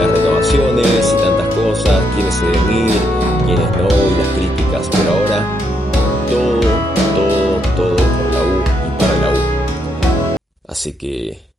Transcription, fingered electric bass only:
0, 0, Header, 1, 2, 480
1, 0, Start_track
1, 0, Tempo, 681044
1, 1307, Time_signature, 6, 3, 24, 8
1, 7309, End_track
2, 0, Start_track
2, 0, Title_t, "Fingered electric bass"
2, 0, Program_c, 0, 33
2, 0, Note_on_c, 0, 33, 105
2, 324, Note_off_c, 0, 33, 0
2, 354, Note_on_c, 0, 37, 94
2, 573, Note_off_c, 0, 37, 0
2, 593, Note_on_c, 0, 33, 91
2, 1042, Note_off_c, 0, 33, 0
2, 1068, Note_on_c, 0, 33, 74
2, 1288, Note_off_c, 0, 33, 0
2, 1308, Note_on_c, 0, 35, 102
2, 1759, Note_off_c, 0, 35, 0
2, 1789, Note_on_c, 0, 39, 84
2, 2008, Note_off_c, 0, 39, 0
2, 2032, Note_on_c, 0, 35, 90
2, 2480, Note_off_c, 0, 35, 0
2, 2513, Note_on_c, 0, 33, 82
2, 2730, Note_off_c, 0, 33, 0
2, 2749, Note_on_c, 0, 36, 101
2, 3198, Note_off_c, 0, 36, 0
2, 3227, Note_on_c, 0, 40, 94
2, 3446, Note_off_c, 0, 40, 0
2, 3477, Note_on_c, 0, 32, 102
2, 3922, Note_off_c, 0, 32, 0
2, 3947, Note_on_c, 0, 36, 86
2, 4166, Note_off_c, 0, 36, 0
2, 4184, Note_on_c, 0, 37, 105
2, 4636, Note_off_c, 0, 37, 0
2, 4667, Note_on_c, 0, 40, 85
2, 4886, Note_off_c, 0, 40, 0
2, 4904, Note_on_c, 0, 37, 105
2, 5356, Note_off_c, 0, 37, 0
2, 5390, Note_on_c, 0, 33, 88
2, 5608, Note_off_c, 0, 33, 0
2, 5624, Note_on_c, 0, 35, 100
2, 6077, Note_off_c, 0, 35, 0
2, 6104, Note_on_c, 0, 37, 94
2, 6327, Note_off_c, 0, 37, 0
2, 6341, Note_on_c, 0, 35, 105
2, 6798, Note_off_c, 0, 35, 0
2, 6823, Note_on_c, 0, 39, 86
2, 7047, Note_off_c, 0, 39, 0
2, 7067, Note_on_c, 0, 40, 102
2, 7309, Note_off_c, 0, 40, 0
2, 7309, End_track
0, 0, End_of_file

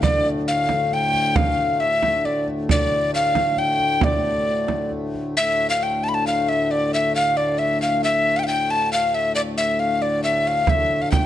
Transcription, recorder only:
0, 0, Header, 1, 2, 480
1, 0, Start_track
1, 0, Key_signature, -1, "minor"
1, 0, Tempo, 444115
1, 19, Time_signature, 3, 2, 24, 8
1, 12165, End_track
2, 0, Start_track
2, 0, Title_t, "Recorder"
2, 0, Program_c, 0, 74
2, 30, Note_on_c, 0, 74, 94
2, 298, Note_off_c, 0, 74, 0
2, 518, Note_on_c, 0, 77, 93
2, 1010, Note_on_c, 0, 79, 82
2, 1026, Note_off_c, 0, 77, 0
2, 1470, Note_on_c, 0, 77, 96
2, 1487, Note_off_c, 0, 79, 0
2, 1947, Note_on_c, 0, 76, 87
2, 1963, Note_off_c, 0, 77, 0
2, 2435, Note_on_c, 0, 74, 71
2, 2451, Note_off_c, 0, 76, 0
2, 2670, Note_off_c, 0, 74, 0
2, 2930, Note_on_c, 0, 74, 93
2, 3365, Note_off_c, 0, 74, 0
2, 3401, Note_on_c, 0, 77, 100
2, 3875, Note_on_c, 0, 79, 96
2, 3891, Note_off_c, 0, 77, 0
2, 4364, Note_on_c, 0, 74, 93
2, 4380, Note_off_c, 0, 79, 0
2, 5316, Note_off_c, 0, 74, 0
2, 5803, Note_on_c, 0, 76, 96
2, 6130, Note_off_c, 0, 76, 0
2, 6158, Note_on_c, 0, 77, 97
2, 6301, Note_on_c, 0, 79, 90
2, 6317, Note_off_c, 0, 77, 0
2, 6525, Note_on_c, 0, 81, 88
2, 6541, Note_off_c, 0, 79, 0
2, 6578, Note_on_c, 0, 83, 76
2, 6594, Note_off_c, 0, 81, 0
2, 6639, Note_on_c, 0, 81, 95
2, 6655, Note_off_c, 0, 83, 0
2, 6753, Note_off_c, 0, 81, 0
2, 6775, Note_on_c, 0, 77, 85
2, 7010, Note_on_c, 0, 76, 90
2, 7026, Note_off_c, 0, 77, 0
2, 7254, Note_on_c, 0, 74, 93
2, 7270, Note_off_c, 0, 76, 0
2, 7480, Note_off_c, 0, 74, 0
2, 7502, Note_on_c, 0, 76, 86
2, 7709, Note_off_c, 0, 76, 0
2, 7733, Note_on_c, 0, 77, 89
2, 7966, Note_on_c, 0, 74, 81
2, 7982, Note_off_c, 0, 77, 0
2, 8198, Note_on_c, 0, 76, 81
2, 8214, Note_off_c, 0, 74, 0
2, 8432, Note_off_c, 0, 76, 0
2, 8451, Note_on_c, 0, 77, 90
2, 8663, Note_off_c, 0, 77, 0
2, 8690, Note_on_c, 0, 76, 99
2, 9039, Note_on_c, 0, 77, 83
2, 9055, Note_off_c, 0, 76, 0
2, 9066, Note_on_c, 0, 79, 72
2, 9082, Note_off_c, 0, 77, 0
2, 9117, Note_on_c, 0, 77, 82
2, 9133, Note_off_c, 0, 79, 0
2, 9156, Note_off_c, 0, 77, 0
2, 9163, Note_on_c, 0, 79, 91
2, 9409, Note_on_c, 0, 81, 94
2, 9425, Note_off_c, 0, 79, 0
2, 9637, Note_off_c, 0, 81, 0
2, 9649, Note_on_c, 0, 77, 83
2, 9885, Note_on_c, 0, 76, 84
2, 9901, Note_off_c, 0, 77, 0
2, 10100, Note_off_c, 0, 76, 0
2, 10106, Note_on_c, 0, 74, 85
2, 10171, Note_off_c, 0, 74, 0
2, 10350, Note_on_c, 0, 76, 86
2, 10587, Note_on_c, 0, 77, 80
2, 10603, Note_off_c, 0, 76, 0
2, 10829, Note_on_c, 0, 74, 79
2, 10846, Note_off_c, 0, 77, 0
2, 11057, Note_off_c, 0, 74, 0
2, 11064, Note_on_c, 0, 76, 80
2, 11320, Note_on_c, 0, 77, 86
2, 11336, Note_off_c, 0, 76, 0
2, 11560, Note_on_c, 0, 76, 94
2, 11577, Note_off_c, 0, 77, 0
2, 11907, Note_on_c, 0, 77, 81
2, 11923, Note_off_c, 0, 76, 0
2, 12006, Note_off_c, 0, 77, 0
2, 12013, Note_on_c, 0, 79, 81
2, 12165, Note_off_c, 0, 79, 0
2, 12165, End_track
0, 0, End_of_file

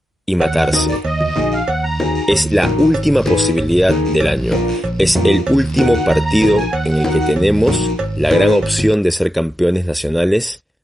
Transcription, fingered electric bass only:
0, 0, Header, 1, 2, 480
1, 0, Start_track
1, 0, Key_signature, -6, "minor"
1, 0, Tempo, 315956
1, 630, Time_signature, 4, 2, 24, 8
1, 13583, End_track
2, 0, Start_track
2, 0, Title_t, "Fingered electric bass"
2, 0, Program_c, 0, 33
2, 629, Note_on_c, 0, 39, 91
2, 1398, Note_off_c, 0, 39, 0
2, 1587, Note_on_c, 0, 39, 94
2, 1973, Note_off_c, 0, 39, 0
2, 2073, Note_on_c, 0, 34, 91
2, 2457, Note_off_c, 0, 34, 0
2, 2551, Note_on_c, 0, 39, 90
2, 3320, Note_off_c, 0, 39, 0
2, 3512, Note_on_c, 0, 39, 92
2, 3897, Note_off_c, 0, 39, 0
2, 3999, Note_on_c, 0, 34, 98
2, 4380, Note_off_c, 0, 34, 0
2, 4471, Note_on_c, 0, 32, 91
2, 5240, Note_off_c, 0, 32, 0
2, 5433, Note_on_c, 0, 32, 92
2, 5817, Note_off_c, 0, 32, 0
2, 5908, Note_on_c, 0, 39, 98
2, 6294, Note_off_c, 0, 39, 0
2, 6393, Note_on_c, 0, 34, 94
2, 7161, Note_off_c, 0, 34, 0
2, 7348, Note_on_c, 0, 34, 91
2, 7734, Note_off_c, 0, 34, 0
2, 7828, Note_on_c, 0, 41, 94
2, 8213, Note_off_c, 0, 41, 0
2, 8304, Note_on_c, 0, 39, 91
2, 9075, Note_off_c, 0, 39, 0
2, 9267, Note_on_c, 0, 39, 92
2, 9653, Note_off_c, 0, 39, 0
2, 9746, Note_on_c, 0, 34, 96
2, 10132, Note_off_c, 0, 34, 0
2, 10225, Note_on_c, 0, 39, 91
2, 10995, Note_off_c, 0, 39, 0
2, 11185, Note_on_c, 0, 39, 91
2, 11571, Note_off_c, 0, 39, 0
2, 11662, Note_on_c, 0, 34, 104
2, 12048, Note_off_c, 0, 34, 0
2, 12148, Note_on_c, 0, 32, 93
2, 12916, Note_off_c, 0, 32, 0
2, 13103, Note_on_c, 0, 32, 102
2, 13489, Note_off_c, 0, 32, 0
2, 13583, End_track
0, 0, End_of_file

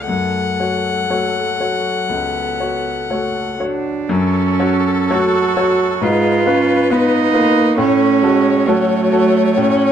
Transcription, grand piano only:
0, 0, Header, 1, 2, 480
1, 0, Start_track
1, 0, Key_signature, 3, "minor"
1, 0, Tempo, 1005025
1, 37, Time_signature, 4, 2, 24, 8
1, 2436, Tempo, 894188
1, 5020, End_track
2, 0, Start_track
2, 0, Title_t, "Grand piano"
2, 0, Program_c, 0, 0
2, 0, Control_c, 0, 64, 127
2, 0, Note_on_c, 0, 37, 42
2, 0, Note_on_c, 0, 68, 34
2, 0, Note_on_c, 0, 74, 33
2, 37, Note_on_c, 0, 42, 41
2, 46, Control_c, 0, 64, 0
2, 51, Note_off_c, 0, 37, 0
2, 51, Note_off_c, 0, 68, 0
2, 51, Note_off_c, 0, 74, 0
2, 131, Control_c, 0, 64, 127
2, 274, Note_off_c, 0, 42, 0
2, 284, Note_on_c, 0, 66, 29
2, 287, Note_on_c, 0, 73, 31
2, 504, Note_off_c, 0, 66, 0
2, 506, Note_off_c, 0, 73, 0
2, 524, Note_on_c, 0, 57, 30
2, 526, Note_on_c, 0, 66, 30
2, 528, Note_on_c, 0, 73, 34
2, 743, Note_off_c, 0, 57, 0
2, 744, Note_off_c, 0, 66, 0
2, 745, Note_off_c, 0, 73, 0
2, 764, Note_on_c, 0, 66, 28
2, 767, Note_on_c, 0, 73, 30
2, 983, Note_off_c, 0, 66, 0
2, 984, Note_off_c, 0, 73, 0
2, 1000, Note_on_c, 0, 37, 33
2, 1233, Note_off_c, 0, 37, 0
2, 1242, Note_on_c, 0, 66, 26
2, 1243, Note_on_c, 0, 73, 29
2, 1461, Note_off_c, 0, 66, 0
2, 1462, Note_off_c, 0, 73, 0
2, 1480, Note_on_c, 0, 66, 28
2, 1481, Note_on_c, 0, 57, 28
2, 1485, Note_on_c, 0, 73, 33
2, 1700, Note_off_c, 0, 57, 0
2, 1700, Note_off_c, 0, 66, 0
2, 1702, Note_off_c, 0, 73, 0
2, 1719, Note_on_c, 0, 66, 30
2, 1720, Note_on_c, 0, 73, 34
2, 1936, Note_off_c, 0, 66, 0
2, 1937, Note_off_c, 0, 73, 0
2, 1954, Note_on_c, 0, 42, 68
2, 1964, Control_c, 0, 64, 0
2, 2042, Control_c, 0, 64, 127
2, 2188, Note_off_c, 0, 42, 0
2, 2195, Note_on_c, 0, 73, 50
2, 2196, Note_on_c, 0, 66, 53
2, 2416, Note_off_c, 0, 73, 0
2, 2417, Note_off_c, 0, 66, 0
2, 2434, Note_on_c, 0, 57, 51
2, 2438, Note_on_c, 0, 66, 49
2, 2439, Note_on_c, 0, 73, 52
2, 2664, Note_off_c, 0, 57, 0
2, 2666, Note_off_c, 0, 66, 0
2, 2667, Note_off_c, 0, 73, 0
2, 2685, Note_on_c, 0, 66, 44
2, 2687, Note_on_c, 0, 73, 51
2, 2906, Note_off_c, 0, 66, 0
2, 2907, Note_off_c, 0, 73, 0
2, 2926, Note_on_c, 0, 44, 67
2, 2938, Control_c, 0, 64, 0
2, 3030, Control_c, 0, 64, 127
2, 3158, Note_off_c, 0, 44, 0
2, 3164, Note_on_c, 0, 65, 44
2, 3169, Note_on_c, 0, 71, 49
2, 3379, Note_off_c, 0, 65, 0
2, 3381, Note_off_c, 0, 71, 0
2, 3404, Note_on_c, 0, 59, 51
2, 3406, Note_on_c, 0, 65, 51
2, 3409, Note_on_c, 0, 71, 55
2, 3617, Note_off_c, 0, 59, 0
2, 3618, Note_off_c, 0, 65, 0
2, 3619, Note_off_c, 0, 71, 0
2, 3638, Note_on_c, 0, 65, 50
2, 3642, Note_on_c, 0, 71, 57
2, 3852, Note_off_c, 0, 65, 0
2, 3854, Note_off_c, 0, 71, 0
2, 3873, Note_on_c, 0, 45, 70
2, 3884, Control_c, 0, 64, 0
2, 3985, Control_c, 0, 64, 127
2, 4104, Note_off_c, 0, 45, 0
2, 4116, Note_on_c, 0, 66, 51
2, 4118, Note_on_c, 0, 69, 54
2, 4334, Note_off_c, 0, 66, 0
2, 4336, Note_off_c, 0, 69, 0
2, 4355, Note_on_c, 0, 61, 46
2, 4359, Note_on_c, 0, 66, 54
2, 4360, Note_on_c, 0, 69, 57
2, 4577, Note_off_c, 0, 61, 0
2, 4579, Note_off_c, 0, 66, 0
2, 4580, Note_off_c, 0, 69, 0
2, 4594, Note_on_c, 0, 66, 52
2, 4597, Note_on_c, 0, 69, 51
2, 4815, Note_off_c, 0, 66, 0
2, 4816, Note_off_c, 0, 69, 0
2, 4836, Note_on_c, 0, 45, 61
2, 5020, Note_off_c, 0, 45, 0
2, 5020, End_track
0, 0, End_of_file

